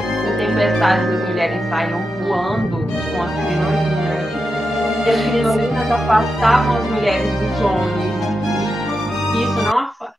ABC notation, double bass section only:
X:1
M:6/8
L:1/8
Q:3/8=87
K:Eb
V:1 name="Double bass section" clef=bass
=A,,,6 | B,,,4- B,,, z | E,,6 | D,,6 |
E,,3 D,,3 | C,,3 A,,,3- | A,,,3 G,,,3 |]